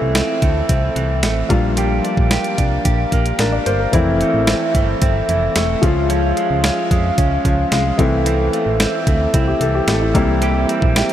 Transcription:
0.00 0.22 C2 medium
0.00 0.95 E3 medium
0.00 1.46 E3 medium
0.00 0.41 A3 medium
0.00 1.46 A3 medium
0.00 0.14 C4 medium
0.00 1.47 C4 medium
0.00 1.48 C4 medium
0.00 1.47 E4 medium
0.00 1.48 E4 medium
0.00 1.48 A4 medium
0.00 1.48 E5 medium
0.15 0.68 C4 medium
0.15 snare loud
0.15 closed hi-hat medium
0.42 0.63 D2 medium
0.42 1.22 A3 medium
0.42 kick medium
0.42 closed hi-hat medium
0.69 0.90 C2 medium
0.69 1.56 C4 medium
0.69 kick medium
0.69 closed hi-hat medium
0.96 1.25 C2 medium
0.96 1.50 E3 medium
0.96 closed hi-hat medium
1.23 1.44 A1 medium
1.23 1.55 A3 medium
1.23 snare medium
1.23 closed hi-hat medium
1.49 2.01 A#1 medium
1.49 1.77 F3 medium
1.49 3.62 G3 medium
1.49 3.62 A#3 medium
1.49 3.91 D4 medium
1.49 3.63 D4 medium
1.49 3.63 F4 medium
1.49 3.91 G4 medium
1.49 3.91 A#4 medium
1.49 3.91 F5 medium
1.49 kick loud
1.49 closed hi-hat medium
1.77 3.93 F3 medium
1.77 2.30 G4 medium
1.77 closed hi-hat medium
2.04 2.57 D4 medium
2.04 closed hi-hat medium
2.17 2.38 A#1 medium
2.17 kick medium
2.31 2.84 G4 medium
2.31 snare loud
2.31 closed hi-hat medium
2.44 closed hi-hat soft
2.58 2.79 C2 medium
2.58 3.38 D4 medium
2.58 kick medium
2.58 closed hi-hat medium
2.85 3.06 A#1 medium
2.85 3.99 G4 medium
2.85 kick medium
2.85 closed hi-hat loud
3.12 3.33 A#1 medium
3.12 3.65 A#3 medium
3.12 kick medium
3.12 closed hi-hat medium
3.26 closed hi-hat soft
3.39 3.59 A1 medium
3.39 3.94 D4 medium
3.39 3.52 A#4 medium
3.39 snare medium
3.39 closed hi-hat medium
3.52 3.66 D5 medium
3.66 3.87 G1 medium
3.66 3.99 A#3 medium
3.66 3.79 C5 medium
3.66 closed hi-hat medium
3.79 4.05 A#4 medium
3.92 4.24 F1 loud
3.92 5.78 E3 medium
3.92 5.28 E3 medium
3.92 5.78 A3 medium
3.92 5.79 C4 medium
3.92 5.81 C4 medium
3.92 4.47 C4 medium
3.92 5.79 E4 medium
3.92 5.81 A4 medium
3.92 5.81 E5 medium
3.92 kick medium
3.92 closed hi-hat medium
4.21 4.74 A3 medium
4.21 closed hi-hat medium
4.34 4.54 A1 medium
4.47 5.01 C4 medium
4.47 snare loud
4.47 closed hi-hat medium
4.75 4.95 G1 medium
4.75 5.55 A3 medium
4.75 kick medium
4.75 closed hi-hat medium
5.02 5.22 G1 medium
5.02 5.88 C4 medium
5.02 kick medium
5.02 closed hi-hat loud
5.29 5.49 F1 medium
5.29 5.83 E3 medium
5.29 closed hi-hat medium
5.56 5.76 E1 medium
5.56 5.88 A3 medium
5.56 snare medium
5.56 closed hi-hat medium
5.81 6.33 C#2 loud
5.81 7.94 F3 medium
5.81 6.09 F3 medium
5.81 7.95 G#3 medium
5.81 7.97 C#4 medium
5.81 7.95 C#4 medium
5.81 7.95 F4 medium
5.81 7.97 G#4 medium
5.81 7.97 F5 medium
5.81 kick medium
5.81 closed hi-hat medium
6.10 7.44 F3 medium
6.10 6.63 C#4 medium
6.10 closed hi-hat medium
6.37 6.90 G#3 medium
6.37 closed hi-hat medium
6.51 6.71 C#2 medium
6.64 7.17 C#4 medium
6.64 snare loud
6.64 closed hi-hat medium
6.91 7.11 F2 medium
6.91 7.71 G#3 medium
6.91 kick medium
6.91 closed hi-hat medium
7.18 7.38 C#2 medium
7.18 8.04 C#4 medium
7.18 kick medium
7.18 closed hi-hat medium
7.45 7.65 C#2 medium
7.45 7.98 F3 medium
7.45 kick medium
7.45 closed hi-hat medium
7.72 7.92 C2 medium
7.72 8.04 G#3 medium
7.72 snare medium
7.72 closed hi-hat medium
7.98 8.50 C2 loud
7.98 9.31 E3 medium
7.98 8.25 E3 medium
7.98 9.31 A3 medium
7.98 11.12 C4 medium
7.98 9.31 C4 medium
7.98 10.13 E4 medium
7.98 9.32 E4 medium
7.98 10.13 A4 medium
7.98 11.12 E5 medium
7.98 kick medium
7.98 closed hi-hat medium
8.26 9.60 E3 medium
8.26 8.79 C4 medium
8.26 closed hi-hat medium
8.53 9.06 A3 medium
8.53 closed hi-hat medium
8.66 8.87 A1 medium
8.80 9.33 C4 medium
8.80 snare loud
8.80 closed hi-hat medium
9.07 9.27 D2 medium
9.07 9.87 A3 medium
9.07 kick medium
9.07 closed hi-hat medium
9.34 9.54 C2 medium
9.34 10.69 C4 medium
9.34 9.47 E4 medium
9.34 kick medium
9.34 closed hi-hat medium
9.47 9.60 G4 medium
9.61 9.81 C2 medium
9.61 10.14 E3 medium
9.61 9.74 A4 medium
9.61 closed hi-hat medium
9.75 9.87 G4 medium
9.88 10.16 A1 medium
9.88 10.20 A3 medium
9.88 10.01 A4 medium
9.88 snare medium
9.88 closed hi-hat medium
10.01 10.15 E4 medium
10.14 10.66 C2 loud
10.14 10.41 E3 medium
10.14 11.12 G3 medium
10.14 11.12 A#3 medium
10.14 11.12 C4 medium
10.14 11.12 E4 medium
10.14 11.12 G4 medium
10.14 11.12 A#4 medium
10.14 kick loud
10.14 closed hi-hat medium
10.42 11.12 E3 medium
10.42 10.96 G4 medium
10.42 closed hi-hat medium
10.69 11.12 C4 medium
10.69 closed hi-hat medium
10.82 11.03 A#1 medium
10.82 kick medium
10.96 11.12 G4 medium
10.96 snare loud
10.96 closed hi-hat medium

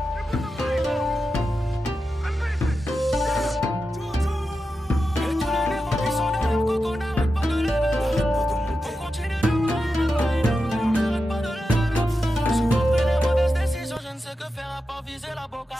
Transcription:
0.00 0.28 D2 medium
0.33 0.79 D2 medium
0.33 frame drum medium
0.58 0.77 C4 medium
0.58 frame drum medium
0.78 0.84 E4 medium
0.84 1.31 A1 medium
0.84 1.35 D4 medium
1.34 1.81 A1 medium
1.34 1.85 F4 medium
1.34 frame drum medium
1.85 2.57 D2 medium
1.85 2.38 G4 medium
1.85 frame drum medium
2.61 3.08 D2 medium
2.61 frame drum medium
2.87 3.12 C4 medium
2.87 frame drum medium
3.12 3.59 A1 medium
3.12 3.19 D4 medium
3.20 3.26 D4 soft
3.28 3.34 D4 medium
3.35 3.42 D4 medium
3.35 frame drum medium
3.43 3.49 D4 medium
3.51 3.58 D4 soft
3.63 4.09 A1 medium
3.63 4.13 F4 medium
3.63 frame drum medium
4.13 4.85 D2 medium
4.13 4.67 G4 medium
4.13 frame drum medium
4.90 5.36 D2 medium
4.90 frame drum medium
5.16 5.41 E4 medium
5.16 frame drum medium
5.41 5.87 A1 medium
5.41 5.90 D4 medium
5.66 frame drum medium
5.91 6.37 A1 medium
5.91 5.98 D4 medium
5.91 frame drum medium
5.98 6.05 C4 medium
6.06 6.43 D4 medium
6.41 7.13 D2 medium
6.41 6.95 A3 medium
6.41 frame drum medium
7.17 7.64 D2 medium
7.17 frame drum medium
7.42 7.68 E4 medium
7.42 frame drum medium
7.68 8.14 A1 medium
7.68 7.93 D4 medium
7.92 8.12 C4 medium
7.92 frame drum medium
8.13 8.17 E4 medium
8.17 8.65 A1 medium
8.17 9.15 D4 medium
8.17 frame drum medium
8.67 9.40 D2 medium
8.67 frame drum soft
9.43 10.41 D2 medium
9.43 9.69 E4 medium
9.43 riq medium
9.43 darbuka dum loud
9.43 frame drum medium
9.68 9.94 F4 medium
9.68 riq soft
9.68 darbuka tek medium
9.68 frame drum medium
9.93 10.07 E4 medium
9.93 darbuka ka soft
10.09 10.21 D4 medium
10.19 10.46 C4 medium
10.19 riq soft
10.19 darbuka tek medium
10.19 frame drum medium
10.43 11.42 D2 medium
10.43 10.71 A#3 medium
10.43 riq medium
10.43 darbuka dum medium
10.43 frame drum medium
10.57 riq soft
10.69 10.97 A3 medium
10.69 riq soft
10.69 darbuka ka soft
10.95 11.48 G3 medium
10.95 riq medium
10.95 darbuka tek medium
10.95 frame drum medium
11.46 riq soft
11.70 12.68 A1 medium
11.70 11.96 E4 medium
11.70 riq medium
11.70 darbuka dum medium
11.70 frame drum medium
11.95 12.22 F4 medium
11.95 riq medium
11.95 darbuka tek medium
11.95 frame drum medium
12.21 12.35 E4 medium
12.21 darbuka ka soft
12.36 12.48 D4 medium
12.46 12.74 A#3 medium
12.46 riq soft
12.46 frame drum medium
12.71 13.68 D2 medium
12.71 12.98 C4 medium
12.71 riq medium
12.71 frame drum medium
12.71 darbuka dum medium
12.96 13.23 D4 medium
12.96 riq soft
12.96 darbuka ka soft
13.21 13.75 C4 medium
13.21 riq medium
13.21 darbuka tek medium
13.21 frame drum medium
13.72 riq soft

